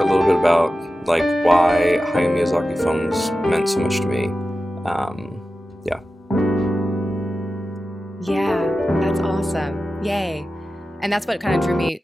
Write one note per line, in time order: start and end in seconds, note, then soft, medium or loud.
0.00 1.15 E3 soft
0.00 1.15 G3 soft
0.00 1.20 D4 medium
0.00 1.21 E4 medium
0.00 0.10 G4 medium
0.00 1.19 D5 medium
0.00 1.20 D#5 medium
0.00 1.20 E5 medium
0.00 0.07 G5 medium
0.07 0.22 G4 medium
0.07 0.20 G5 medium
0.21 0.83 A4 medium
0.21 0.82 A5 loud
1.19 1.50 D4 medium
1.19 1.52 D5 medium
1.51 1.69 D#4 medium
1.51 1.69 D#5 loud
1.69 2.13 D4 medium
1.69 2.12 D5 loud
2.15 2.60 D#3 soft
2.15 2.60 G3 soft
2.15 2.61 C4 medium
2.15 2.76 C5 medium
2.79 3.11 A#3 medium
2.79 3.13 A#4 medium
3.11 3.43 A3 medium
3.11 3.42 A4 medium
3.44 5.67 G3 medium
3.44 5.66 G4 medium
3.76 4.21 G2 soft
3.76 4.22 B3 medium
3.76 4.22 F#4 soft
6.31 8.86 G2 medium
6.31 8.87 A3 medium
6.31 8.88 B3 medium
6.36 8.25 D4 medium
6.36 8.26 F#4 medium
8.28 8.46 D4 soft
8.28 8.45 G4 medium
8.47 8.60 E4 medium
8.47 8.59 A4 medium
8.60 8.78 F#4 medium
8.60 8.78 B4 medium
8.79 9.10 A4 soft
8.79 9.09 D5 medium
8.88 11.44 E2 medium
8.88 11.45 G3 medium
8.88 11.46 B3 medium
8.93 11.47 D4 medium
8.93 11.47 F#4 medium
11.46 11.89 D#2 medium
11.46 11.89 G3 medium
11.46 11.89 A#3 medium
11.52 11.89 C4 medium
11.52 11.89 F4 medium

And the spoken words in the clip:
a little bit about like why Hayao Miyazaki films meant so much to me. Um, yeah. Yeah, that's awesome. Yay. And that's what kind of drew me